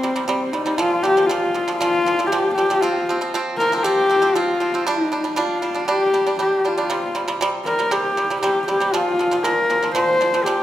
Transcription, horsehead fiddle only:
Already playing: C4
0.27 C4
0.52 D#4
0.77 F4
1.03 G4
1.22 G4
1.26 F4
1.76 F4
2.27 G4
2.55 G4
2.81 F4
3.58 A#4
3.77 A#4
3.83 G4
4.36 F4
4.87 D#4
5.38 F4
5.89 G4
6.40 G4
6.68 F4
7.65 A#4
7.92 G4
8.42 G4
8.68 G4
8.93 F4
9.43 A#4
9.95 C5
10.44 G4

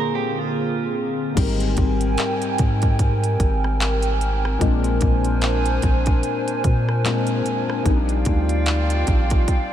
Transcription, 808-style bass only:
1.37 G#1
1.78 G#1
2.59 G#2
3.40 G#1
4.61 A#1
5.02 A#1
5.83 A#1
6.64 A#2
7.86 A#1
8.26 D2
9.08 A#1

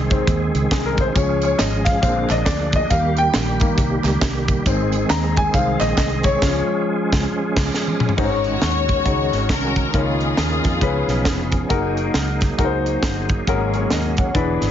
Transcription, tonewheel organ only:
Already playing: D#3 G#3 C4 G#4
1.12 F3 G#3 C#4
2.02 A#3 D4
2.91 D#3 G3 G4
4.67 G#3 C4 G#4
6.43 F3 C#4
8.16 D#3 G#3 C#4 F#4
9.93 A#3 F4
10.81 F3 B3 C#4 G#4
11.70 F#3 A#3 D#4
13.45 C#4
14.34 D3 E3 B3 G#4

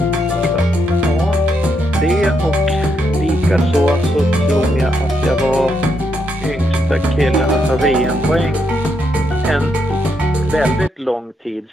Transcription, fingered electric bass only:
Already playing: A#1
0.58 F2
0.88 F2
1.03 D#2
1.78 D#2
2.23 D2
2.98 D2
3.28 D#2
3.43 F2
4.18 F2
4.63 D2
5.38 A1
5.83 A1
6.58 E2
7.03 D2
7.79 A1
8.24 G1
8.99 D2
9.44 G1
10.19 D2
10.49 A1
10.64 G1

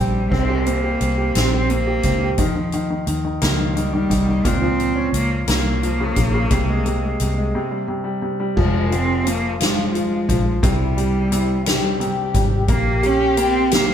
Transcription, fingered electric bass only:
Already playing: A#1
0.32 C2
1.01 C2
1.35 A#1
2.04 C#2
2.38 D#2
3.07 D#2
3.42 C#2
4.10 C2
4.45 C#2
5.13 C#2
5.48 C2
6.17 A#1
6.51 C2
7.20 C2
8.57 F1
10.29 A#1
10.63 C2
12.35 G#1
12.69 A#1

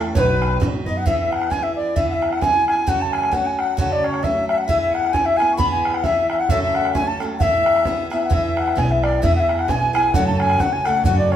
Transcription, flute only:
0.14 C#5
0.19 B4
0.88 D#5
0.97 F#5
1.06 E5
1.19 E5
1.31 F#5
1.51 G#5
1.63 E5
1.75 D5
1.95 E5
2.10 E5 F#5
2.32 F#5
2.42 G#5
2.68 G#5
2.88 F#5
3.02 A5
3.14 G#5
3.33 F#5
3.46 G#5
3.59 F#5
3.79 F#5
3.92 D5
4.04 C#5
4.24 E5
4.49 E5
4.57 F#5
4.68 E5
4.81 E5
4.94 F#5
5.13 G#5
5.25 E5
5.37 G#5
5.57 B5
5.71 G#5
5.94 F#5
6.04 E5
6.30 E5
6.40 F#5
6.50 E5
6.63 E5
6.75 F#5
6.95 G#5
7.07 A5
7.39 E5 F#5
8.13 E5
8.24 F#5
8.33 E5
8.46 E5
8.60 F#5
8.78 G#5
8.91 E5
9.03 D5
9.23 E5
9.35 F#5
9.40 E5
9.59 F#5
9.70 G#5
9.95 G#5
10.14 F#5
10.27 A5
10.40 G#5
10.60 F#5
10.73 G#5
10.85 F#5
11.05 F#5
11.18 D5
11.32 C#5

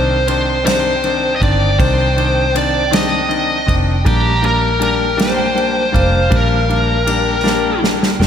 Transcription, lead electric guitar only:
Already playing: C5
0.28 C5
0.66 C5
1.36 D#5
1.43 D5
1.80 C5
2.57 D5
2.94 D#5
4.07 G4
4.46 A#4
4.83 A#4
5.21 C5
6.36 A#4

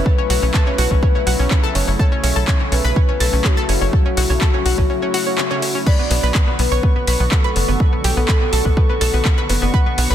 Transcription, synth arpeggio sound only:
0.18 C#4
0.30 F#4
0.43 C#4
0.54 A4
0.67 C#4
0.78 F#4
0.91 C#4
1.03 C#4
1.15 C#4
1.27 F#4
1.39 C#4
1.51 C#4
1.64 A4
1.75 C#4
1.88 C#4
1.99 A4
2.12 C#4
2.24 C#4
2.36 A4
2.48 C#4
2.60 C#4
2.72 C#4
2.85 B4
2.96 C#4
3.09 C#4
3.20 A4
3.33 C#4
3.45 C#4
3.57 A4
3.69 C#4
3.81 C#4
4.06 C#4
4.17 F#4
4.30 C#4
4.41 A4
4.54 C#4
4.66 F#4
4.78 C#4
4.90 C#4
5.02 C#4
5.14 F#4
5.27 C#4
5.38 C#4
5.51 C#4
5.62 C#4
5.75 C#4
5.87 B4
5.99 B3
6.11 B3
6.23 B4
6.35 B3
6.48 B3
6.59 B3
6.72 C#5
6.83 B3
6.96 B3
7.08 B4
7.20 B3
7.32 B3
7.44 B4
7.56 B3
7.68 B3
7.93 B3
8.04 G4
8.17 B3
8.29 B4
8.41 B3
8.53 A4
8.65 B3
8.77 B3
8.90 B3
9.01 A4
9.14 B3
9.25 B3
9.38 B4
9.50 B3
9.62 B3
9.74 B4
9.86 B3
9.98 B3
10.11 B4

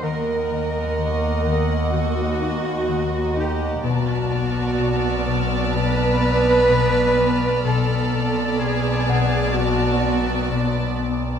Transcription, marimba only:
0.04 D#3
0.51 D#3
0.99 D#3
1.46 D#3
1.94 D#3
2.41 D#4
2.89 D#3
3.37 D#4
3.84 B2
4.32 B2
4.80 B2
5.27 B2
5.75 B2
6.23 B3
6.70 B2
7.18 B3
7.65 B2
8.13 B2
8.60 B2
9.08 B2
9.55 B2
10.04 B3
10.51 B2
10.99 B3

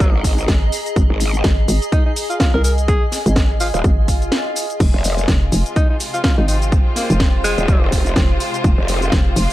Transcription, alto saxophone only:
Already playing: G#3
1.92 D#4
2.06 D#4
2.30 F4
2.40 F4
2.54 A#4
2.64 A#4
2.88 G#4
3.60 F4
3.74 F4
5.76 D#4
5.90 D#4
6.14 F4
6.24 F4
6.38 D#4
6.48 D#4
6.96 A#3
7.44 G#3

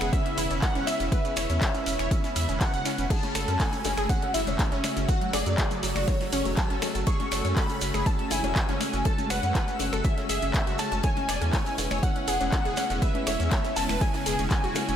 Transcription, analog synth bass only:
0.01 E1
0.38 E1
0.51 E1
0.75 E1
1.00 E1
1.37 E1
1.50 E2
1.86 E1
1.99 E1
2.36 E2
2.49 E1
2.74 E1
2.98 E1
3.35 F#1
3.48 F#2
3.85 F#1
3.98 F#1
4.34 F#1
4.47 E1
4.72 F#1
4.97 F#1
5.33 F#1
5.46 F#2
5.83 F#1
5.96 F#1
6.33 F#1
6.46 E1
6.70 F#1
6.95 F#1
7.32 F#1
7.45 F#2
7.81 F#1
7.94 F#1
8.31 F#1
8.44 E1
8.69 F#1
8.94 F#1
9.30 F#1
9.43 F#2
9.80 F#1
9.93 F#1
10.29 F#1
10.42 F#1
10.67 F#1
10.92 F#1
11.29 E1
11.42 E2
11.78 E1
11.91 E1
12.28 E1
12.41 E1
12.65 E1
12.90 E1
13.27 E1
13.40 E2
13.77 E1
13.89 E1
14.26 E1
14.39 E1
14.64 E1
14.89 E1

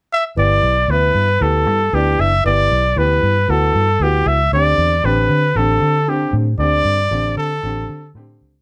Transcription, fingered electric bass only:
0.37 G1
0.63 B1
0.88 D2
1.15 G2
1.41 D2
1.67 G2
1.93 D2
2.19 F#1
2.45 G1
2.71 B1
2.97 D2
3.23 G2
3.49 D2
3.75 G2
4.00 D2
4.26 C#2
4.52 D2
4.78 E2
5.04 A1
5.29 D3
5.55 A1
5.82 D3
6.33 A2
6.58 D2
6.85 G2
7.11 A1
7.37 D3
7.63 A1
7.89 D3
8.15 A2
8.41 C#2

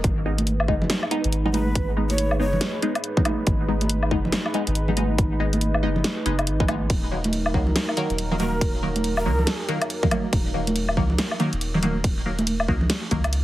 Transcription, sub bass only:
0.04 G#1
0.68 F#1
1.24 G#1
2.40 F#1
3.47 G#1
4.11 F#1
4.67 G#1
5.83 F#1
6.26 F#1
6.47 G#1
6.90 D#1
7.54 C#2
8.10 D#1
9.26 C#2
10.33 D#1
10.97 C#2
11.53 D#1
12.68 C#2
13.11 C#2

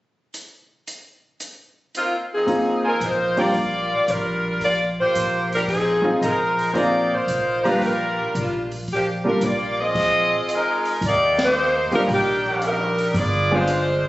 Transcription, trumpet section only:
2.83 F4 A#4 C5 G#5
3.36 F4 A#4 D5 G5
6.21 G#4 C5 D#5 A#5
6.73 G#4 C5 F5 A#5
7.63 G4 D5 F5 A#5
12.06 D4 A#4 D5 G5

